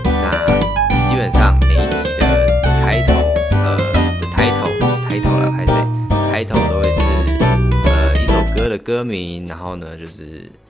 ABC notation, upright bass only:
X:1
M:4/4
L:1/8
Q:"Swing" 1/4=138
K:Gphr
V:1 name="Upright bass" clef=bass
D,,2 G,,,2 =B,,,2 C,,2 | D,,2 =B,,,2 C,,2 D,,2 | G,,2 F,,2 G,,2 =B,,2 | C,2 B,,2 G,,2 E,,2 |
^C,,2 =B,,,2 C,,2 =A,,,2 |]